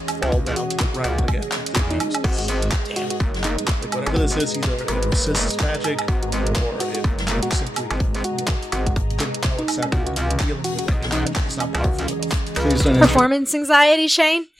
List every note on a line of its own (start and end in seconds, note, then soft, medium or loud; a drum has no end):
0.00 2.20 E3 medium
0.00 3.31 C#4 medium
0.00 9.88 G#4 medium
0.00 9.92 G#4 medium
0.00 2.20 C#5 medium
0.00 9.92 D#5 medium
0.08 closed hi-hat medium
0.08 open hi-hat loud
0.08 high woodblock medium
0.22 0.55 C#2 loud
0.22 closed hi-hat medium
0.22 high woodblock medium
0.32 kick loud
0.32 closed hi-hat medium
0.46 closed hi-hat medium
0.56 1.02 F#4 loud
0.56 closed hi-hat medium
0.56 open hi-hat loud
0.70 closed hi-hat medium
0.80 kick loud
0.80 snare loud
0.80 clap loud
0.80 closed hi-hat medium
0.94 closed hi-hat soft
0.94 open hi-hat medium
1.04 1.27 C#2 loud
1.04 1.13 F#4 medium
1.04 closed hi-hat medium
1.04 open hi-hat loud
1.18 1.25 F#4 medium
1.18 kick medium
1.18 closed hi-hat medium
1.28 kick loud
1.28 closed hi-hat medium
1.28 high woodblock medium
1.42 closed hi-hat soft
1.52 snare loud
1.52 clap medium
1.52 closed hi-hat medium
1.52 open hi-hat loud
1.66 closed hi-hat medium
1.75 1.99 E2 loud
1.75 kick loud
1.75 snare loud
1.75 clap loud
1.75 closed hi-hat loud
1.90 2.24 D#4 medium
1.90 closed hi-hat medium
2.00 closed hi-hat medium
2.00 open hi-hat loud
2.00 high woodblock medium
2.14 closed hi-hat medium
2.14 high woodblock medium
2.24 2.71 G#1 loud
2.24 9.88 G#3 medium
2.24 2.33 F#4 medium
2.24 9.88 B4 medium
2.24 9.88 D#5 medium
2.24 kick loud
2.24 closed hi-hat medium
2.24 crash medium
2.38 2.45 F#4 medium
2.38 closed hi-hat medium
2.44 11.68 A#5 medium
2.48 closed hi-hat medium
2.48 open hi-hat loud
2.62 closed hi-hat medium
2.72 kick loud
2.72 snare loud
2.72 clap loud
2.72 closed hi-hat medium
2.96 3.05 F#4 medium
2.96 open hi-hat loud
2.96 open hi-hat medium
3.10 3.17 F#4 medium
3.10 closed hi-hat medium
3.20 3.56 F#1 loud
3.20 kick loud
3.20 closed hi-hat medium
3.34 snare soft
3.34 closed hi-hat soft
3.44 3.62 D#4 loud
3.44 clap medium
3.44 closed hi-hat medium
3.44 open hi-hat loud
3.58 closed hi-hat medium
3.68 kick loud
3.68 snare loud
3.68 clap loud
3.68 closed hi-hat medium
3.82 closed hi-hat medium
3.92 closed hi-hat medium
3.92 open hi-hat loud
3.92 high woodblock medium
4.06 4.39 G#1 loud
4.06 closed hi-hat medium
4.06 high woodblock medium
4.16 4.34 F#4 medium
4.16 kick loud
4.16 closed hi-hat loud
4.31 closed hi-hat medium
4.40 closed hi-hat medium
4.40 open hi-hat loud
4.54 closed hi-hat medium
4.63 kick loud
4.63 snare loud
4.63 clap loud
4.63 closed hi-hat loud
4.78 closed hi-hat soft
4.78 open hi-hat medium
4.88 5.11 G#1 loud
4.88 5.56 B4 loud
4.88 closed hi-hat medium
4.88 open hi-hat loud
5.03 closed hi-hat medium
5.11 5.48 F#1 loud
5.11 kick loud
5.11 closed hi-hat medium
5.26 closed hi-hat soft
5.36 clap medium
5.36 closed hi-hat medium
5.36 open hi-hat loud
5.50 closed hi-hat medium
5.60 kick loud
5.60 snare loud
5.60 clap loud
5.60 closed hi-hat loud
5.75 closed hi-hat medium
5.84 closed hi-hat medium
5.84 open hi-hat loud
5.84 high woodblock medium
5.99 closed hi-hat medium
5.99 high woodblock medium
6.08 6.55 G#1 loud
6.08 6.17 F#4 medium
6.08 kick loud
6.08 closed hi-hat medium
6.22 6.29 F#4 medium
6.22 closed hi-hat medium
6.32 closed hi-hat medium
6.32 open hi-hat loud
6.47 closed hi-hat medium
6.56 kick loud
6.56 snare loud
6.56 clap loud
6.56 closed hi-hat medium
6.80 6.89 F#4 medium
6.80 open hi-hat loud
6.80 open hi-hat medium
6.95 7.01 F#4 medium
6.95 closed hi-hat medium
7.04 7.40 F#1 loud
7.04 kick loud
7.04 closed hi-hat medium
7.19 snare soft
7.19 closed hi-hat soft
7.28 clap medium
7.28 closed hi-hat medium
7.28 open hi-hat loud
7.42 7.49 F#4 medium
7.42 closed hi-hat medium
7.52 kick loud
7.52 snare loud
7.52 clap loud
7.52 closed hi-hat medium
7.67 closed hi-hat soft
7.76 closed hi-hat medium
7.76 open hi-hat loud
7.76 high woodblock medium
7.91 8.23 G#1 loud
7.91 closed hi-hat medium
7.91 high woodblock medium
8.00 kick loud
8.00 closed hi-hat medium
8.15 closed hi-hat medium
8.24 8.70 F#4 loud
8.24 open hi-hat loud
8.38 closed hi-hat medium
8.48 kick loud
8.48 snare loud
8.48 clap loud
8.63 closed hi-hat soft
8.63 open hi-hat medium
8.72 8.95 G#1 loud
8.72 8.81 F#4 medium
8.72 closed hi-hat medium
8.72 open hi-hat loud
8.86 8.93 F#4 medium
8.86 kick medium
8.86 closed hi-hat medium
8.96 9.19 G#1 loud
8.96 kick loud
8.96 closed hi-hat medium
9.10 closed hi-hat soft
9.20 clap medium
9.20 closed hi-hat medium
9.20 open hi-hat loud
9.34 closed hi-hat medium
9.44 kick loud
9.44 snare loud
9.44 clap loud
9.44 closed hi-hat medium
9.59 9.92 D#4 medium
9.59 closed hi-hat medium
9.68 closed hi-hat medium
9.68 open hi-hat loud
9.68 high woodblock medium
9.83 closed hi-hat medium
9.83 high woodblock medium
9.92 10.39 C#2 loud
9.92 13.26 E3 medium
9.92 13.26 C#4 medium
9.92 10.01 F#4 medium
9.92 13.26 G#4 medium
9.92 kick loud
9.92 closed hi-hat medium
10.04 10.13 F#4 medium
10.04 13.26 G#4 medium
10.04 closed hi-hat medium
10.16 closed hi-hat medium
10.16 open hi-hat loud
10.31 closed hi-hat medium
10.40 kick loud
10.40 snare loud
10.40 clap loud
10.40 closed hi-hat medium
10.52 13.26 D#5 medium
10.64 10.73 F#4 medium
10.64 open hi-hat loud
10.64 open hi-hat medium
10.79 10.85 F#4 medium
10.79 closed hi-hat medium
10.88 11.24 B1 medium
10.88 kick loud
10.88 closed hi-hat medium
11.03 snare soft
11.03 closed hi-hat soft
11.12 11.30 D#4 loud
11.12 clap medium
11.12 closed hi-hat medium
11.12 open hi-hat loud
11.27 closed hi-hat medium
11.36 kick loud
11.36 snare loud
11.36 clap loud
11.36 closed hi-hat medium
11.51 closed hi-hat medium
11.60 closed hi-hat medium
11.60 open hi-hat loud
11.60 high woodblock medium
11.75 12.07 C#2 loud
11.75 closed hi-hat medium
11.75 high woodblock medium
11.84 12.02 F#4 medium
11.84 kick loud
11.84 closed hi-hat loud
11.99 closed hi-hat medium
12.08 closed hi-hat medium
12.08 open hi-hat loud
12.23 closed hi-hat medium
12.31 kick loud
12.31 snare loud
12.31 clap loud
12.31 closed hi-hat medium
12.47 closed hi-hat soft
12.47 open hi-hat medium
12.56 12.79 C#2 loud
12.56 13.24 B4 loud
12.56 closed hi-hat medium
12.56 open hi-hat loud
12.71 closed hi-hat medium
12.80 13.16 B1 loud
12.80 kick loud
12.80 closed hi-hat medium
12.94 closed hi-hat soft
13.04 clap medium
13.04 closed hi-hat medium
13.04 open hi-hat loud
13.19 closed hi-hat medium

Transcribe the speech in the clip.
fall down to the ground again, completely useless. Damn. Like whatever this is, either it resists magic, or it, or you simply, you know, didn't know exactly what you were dealing with, and your magic is not powerful enough. Please don't. Intro- Performance anxiety, Shane.